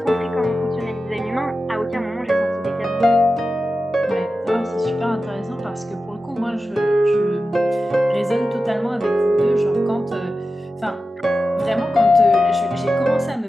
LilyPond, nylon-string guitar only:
\new Staff \with { instrumentName = "Nylon-string guitar" } { \clef bass \time 6/8 \key f \phrygian \tempo 4. = 54 f,8 c8 f8 c'4 a8 | ges,8 des8 bes8 ees'4 des'8 | f,8 c8 f8 c'4 a8 | des8 aes8 f'8 des4 aes8 |
ges,8 des8 bes8 ges'4 des'8 | f,8 des8 des'8 f,8 c8 a8 | }